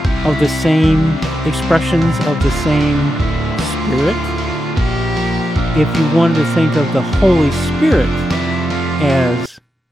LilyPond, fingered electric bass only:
\new Staff \with { instrumentName = "Fingered electric bass" } { \clef bass \time 6/8 \key d \minor \tempo 4. = 51 c,4 c,8 c,4. | d,,4 d,,8 d,4. | bes,,4 bes,,8 bes,4. | f,,4 f,,8 f,4. | }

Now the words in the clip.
of the same expressions of the same spirit, if you wanted to think of the Holy Spirit as